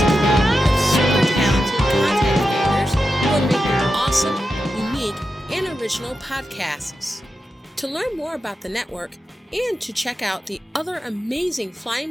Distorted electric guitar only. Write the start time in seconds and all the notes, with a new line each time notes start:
0.08 muted distorted electric guitar stroke
0.22 G2 D3 G3
0.37 muted distorted electric guitar stroke
0.93 C3 G3 C4
1.36 C3 G3 C4
1.78 C3 G3 C4
2.22 C3 G3 C4
2.37 muted distorted electric guitar stroke
2.51 C3 G3 C4
2.66 muted distorted electric guitar stroke
3.22 C3 G3 C4
3.65 C3 G3 C4
4.07 C3 G3 C4
4.50 C3 G3 C4
4.65 muted distorted electric guitar stroke
4.79 C3 G3 C4
4.93 muted distorted electric guitar stroke
5.50 C3 G3 C4
5.94 C3 G3 C4
6.35 C3 G3 C4
6.78 C3 G3 C4
6.93 muted distorted electric guitar stroke
7.08 C3 G3 C4
7.23 muted distorted electric guitar stroke
7.80 C3 G3 C4
8.22 C3 G3 C4
8.65 C3 G3 C4
9.07 C3 G3 C4
9.22 muted distorted electric guitar stroke
9.36 C3 G3 C4
9.52 muted distorted electric guitar stroke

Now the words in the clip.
a community of super talented content creators who are making awesome, unique, and original podcasts. To learn more about the network and to check out the other amazing Flying